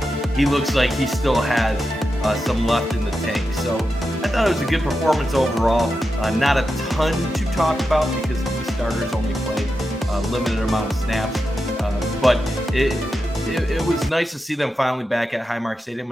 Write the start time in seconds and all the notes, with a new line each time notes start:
Already playing: D3 D4 E4 F4 A4
0.01 D2 A4 F5, open hi-hat
0.13 A3 A4, closed hi-hat
0.24 A3 A4, kick, closed hi-hat
0.35 G3 G5, closed hi-hat
0.46 D2 A3 A4, open hi-hat
0.57 C4 A4, closed hi-hat
0.68 A4 E5, kick, snare, closed hi-hat
0.79 A3 A4, closed hi-hat
0.90 D2 A4, open hi-hat
1.02 A3 E5, closed hi-hat
1.13 A3 A4, kick, closed hi-hat
1.24 G3 A4, closed hi-hat
1.35 D2 A3 E5, open hi-hat
1.46 C4 A4, closed hi-hat
1.57 A4 G5, kick, snare, closed hi-hat
1.68 A3 A4, closed hi-hat
1.79 D2 A4, open hi-hat
1.90 A3 A5, closed hi-hat
2.02 A3 A4, kick, closed hi-hat
2.13 G3 A4, closed hi-hat
2.24 D2 A3 A4, open hi-hat
2.35 C4 B5, closed hi-hat
2.46 A4, kick, snare, closed hi-hat
2.57 A3 B5, closed hi-hat
2.68 D2 A4, open hi-hat
2.79 A3 A4
2.90 E3 G3 A3 B3 D5, kick, closed hi-hat
3.01 G3 E4, closed hi-hat
3.12 E2 A3 E4, open hi-hat
3.24 B3 D5, closed hi-hat
3.35 E4 A4, kick, snare, closed hi-hat
3.46 A3 E4, closed hi-hat
3.57 E2 A4 E5, open hi-hat
3.68 A3 E4, closed hi-hat
3.79 A3 E4, kick, closed hi-hat
3.90 G3 E5, closed hi-hat
4.01 E2 A3 E4, open hi-hat
4.12 B3 E4, closed hi-hat
4.24 A4 D5, kick, snare, closed hi-hat
4.35 A3 E4, closed hi-hat
4.46 E2 E4 A4, open hi-hat
4.57 A3 D5, closed hi-hat
4.68 A3 E4, kick, closed hi-hat
4.79 G3 E4, closed hi-hat
4.90 E2 A3 D5, open hi-hat
5.02 B3 E4, closed hi-hat
5.13 A4 E5, kick, snare, closed hi-hat
5.24 A3 E4, closed hi-hat
5.35 E2 E4 A4, open hi-hat
5.46 A3 D5, closed hi-hat
5.57 A3 E4, kick, closed hi-hat
5.68 G3 E4, closed hi-hat
5.79 E2 A3 E4, open hi-hat
5.90 B3 E5, closed hi-hat
6.02 E4 A4, kick, snare, closed hi-hat
6.13 A3 E5, closed hi-hat
6.24 E2 E4 A4, open hi-hat
6.35 A3 E4, closed hi-hat
6.46 A3 C4 C5, kick, closed hi-hat
6.57 G3 C4, closed hi-hat
6.68 C2 A3 C4, open hi-hat
6.79 C4 C5, closed hi-hat
6.90 C4 A4, kick, snare, closed hi-hat
7.02 A3 C4, closed hi-hat
7.13 C2 A4 D5, open hi-hat
7.24 A3 C4, closed hi-hat
7.35 A3 C4, kick, closed hi-hat
7.46 G3 E5, closed hi-hat
7.57 C2 A3 C4, open hi-hat
7.68 C4, closed hi-hat
7.79 A4 C5, kick, snare, closed hi-hat
7.90 A3 C4, closed hi-hat
8.01 C2 C4 A4, open hi-hat
8.12 A3 C5, closed hi-hat
8.24 A3 C4, kick, closed hi-hat
8.35 G3 C4, closed hi-hat
8.46 C2 A3 C5, open hi-hat
8.57 C4, closed hi-hat
8.68 A4 E5, kick, snare, closed hi-hat
8.79 A3 C4, closed hi-hat
8.90 C2 C4 A4, open hi-hat
9.01 A3 D5
9.13 A3 C4, kick, closed hi-hat
9.24 G3 C4, closed hi-hat
9.35 C2 A3 C4, open hi-hat
9.46 C4 C5, closed hi-hat
9.57 C4 A4, kick, snare, closed hi-hat
9.68 A3 B4, closed hi-hat
9.79 C2 C4 A4, open hi-hat
9.90 A3 C4, closed hi-hat
10.01 C3 A3 B3 C5, kick, closed hi-hat, crash
10.12 G3 E4, closed hi-hat
10.24 A1 A3 E4, open hi-hat
10.35 C4 C5, closed hi-hat
10.46 E4 A4, kick, snare, closed hi-hat
10.57 A3 E4, closed hi-hat
10.68 A1 A4 D5, open hi-hat
10.79 A3 E4, closed hi-hat
10.90 A3 E4, kick, closed hi-hat
11.01 G3 E5, closed hi-hat
11.12 A1 A3 E4, open hi-hat
11.23 C4 E4, closed hi-hat
11.35 A4 C5, kick, snare, closed hi-hat
11.46 A3 E4, closed hi-hat
11.57 A1 E4 A4, open hi-hat
11.68 A3 C5
11.79 A3 E4, kick, closed hi-hat
11.90 G3 E4, closed hi-hat
12.01 A1 A3 C5, open hi-hat
12.13 C4 E4, closed hi-hat
12.24 A4 E5, kick, snare, closed hi-hat
12.35 A3 E4, closed hi-hat
12.46 A1 E4 A4, open hi-hat
12.57 A3 C5, closed hi-hat
12.68 A3 E4, kick, closed hi-hat
12.79 G3 E4, closed hi-hat
12.90 A1 A3 E4, open hi-hat
13.01 C4 D5, closed hi-hat
13.13 E4 A4, kick, snare, closed hi-hat
13.24 A3 E5, closed hi-hat
13.35 A1 E4 A4, open hi-hat
13.46 A3 E4, closed hi-hat
13.57 D3 A3 D4 E4 F4 A4 E5, kick, closed hi-hat
13.68 G3 A4, closed hi-hat
13.79 D2 A3 A4, open hi-hat
13.90 C4 E5
14.02 A4, kick, snare, closed hi-hat